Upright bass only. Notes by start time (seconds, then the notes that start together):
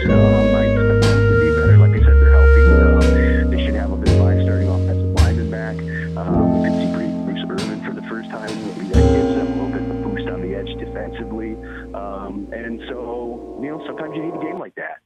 0.06 G#1
1.33 D#2
1.65 G#2
1.97 C#2
4.06 F#2
5.17 E2
6.34 F2
8.94 A#1